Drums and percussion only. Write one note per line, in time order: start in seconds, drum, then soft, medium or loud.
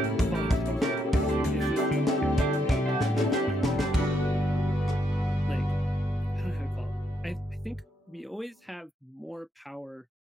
0.04 closed hi-hat medium
0.19 kick medium
0.19 closed hi-hat medium
0.35 closed hi-hat soft
0.51 kick medium
0.51 closed hi-hat medium
0.66 closed hi-hat medium
0.82 snare loud
0.97 closed hi-hat soft
1.13 kick loud
1.13 open hi-hat medium
1.29 closed hi-hat soft
1.44 closed hi-hat medium
1.60 snare soft
1.76 closed hi-hat medium
1.92 closed hi-hat soft
2.07 snare loud
2.38 kick medium
2.38 closed hi-hat medium
2.53 closed hi-hat medium
2.69 kick medium
2.69 snare medium
3.01 snare medium
3.17 snare medium
3.32 snare medium
3.63 snare loud
3.79 snare medium
3.94 kick loud
3.94 crash medium
4.88 cross-stick medium